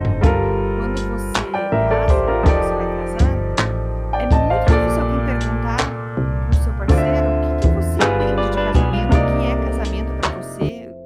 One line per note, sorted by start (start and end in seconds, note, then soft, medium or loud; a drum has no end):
0.00 0.20 F#1 medium
0.00 0.23 D3 medium
0.00 0.23 C4 medium
0.00 0.21 D#4 medium
0.00 0.27 F#4 medium
0.00 0.21 C5 medium
0.00 0.24 D#5 medium
0.05 floor tom medium
0.21 1.31 G1 loud
0.21 2.40 G3 medium
0.21 1.32 F4 medium
0.21 1.33 A4 medium
0.21 kick loud
0.21 closed hi-hat medium
0.26 1.34 A#4 medium
0.97 closed hi-hat medium
1.34 1.43 A1 soft
1.34 clap loud
1.34 closed hi-hat medium
1.54 1.71 D5 soft
1.54 1.71 G5 medium
1.72 2.48 A1 medium
1.72 1.89 A#4 medium
1.72 1.89 E5 medium
1.91 2.08 A4 medium
1.91 2.08 D5 medium
2.08 2.27 G4 medium
2.08 2.27 C5 medium
2.08 kick medium
2.08 closed hi-hat medium
2.28 2.63 F4 medium
2.28 2.63 A#4 medium
2.43 3.16 F1 loud
2.43 4.63 F3 medium
2.43 4.63 D#4 medium
2.43 4.64 G4 medium
2.43 4.65 A4 medium
2.43 kick loud
2.43 closed hi-hat medium
2.48 3.92 D5 medium
3.19 3.54 G1 medium
3.19 kick medium
3.19 closed hi-hat medium
3.57 4.28 A1 medium
3.57 clap loud
3.57 closed hi-hat medium
4.13 4.31 D5 soft
4.13 4.30 G5 medium
4.30 4.64 A1 medium
4.30 4.49 D#5 medium
4.30 4.49 A5 medium
4.30 kick medium
4.30 closed hi-hat medium
4.50 4.85 C5 medium
4.50 4.85 F5 medium
4.66 5.76 A#1 loud
4.66 6.85 A#2 medium
4.66 6.86 A#3 medium
4.66 6.87 A4 medium
4.66 kick loud
4.66 closed hi-hat medium
4.72 6.88 D5 medium
5.41 closed hi-hat medium
5.78 5.87 C2 soft
5.78 clap loud
5.78 closed hi-hat medium
6.17 6.87 C2 medium
6.52 kick medium
6.52 closed hi-hat medium
6.88 7.60 D2 loud
6.88 8.00 D3 medium
6.88 8.01 C4 medium
6.88 7.99 F4 medium
6.88 6.97 D5 medium
6.88 kick loud
6.88 closed hi-hat medium
6.98 8.05 E5 medium
7.62 7.98 E2 medium
7.62 kick medium
7.62 closed hi-hat medium
7.99 8.72 G1 medium
7.99 9.11 G3 medium
7.99 8.19 B3 medium
7.99 9.12 F4 medium
7.99 8.18 G#4 medium
7.99 9.12 G#4 medium
7.99 9.12 B4 medium
7.99 clap loud
7.99 closed hi-hat medium
8.20 8.38 D4 medium
8.20 8.37 B4 medium
8.38 8.56 F4 medium
8.38 8.56 D5 medium
8.57 8.75 D4 medium
8.57 8.75 B4 medium
8.74 9.09 B1 loud
8.74 8.93 B3 medium
8.74 8.93 G#4 medium
8.74 kick medium
8.74 closed hi-hat medium
8.93 9.29 G#3 medium
8.93 9.29 F4 medium
9.09 10.20 C2 loud
9.09 10.69 C3 medium
9.09 10.69 A#3 medium
9.09 10.69 D#4 medium
9.09 kick loud
9.09 closed hi-hat medium
9.14 10.69 D5 medium
9.85 closed hi-hat medium
10.23 10.32 D2 soft
10.23 clap medium
10.23 closed hi-hat medium
10.61 10.69 D2 loud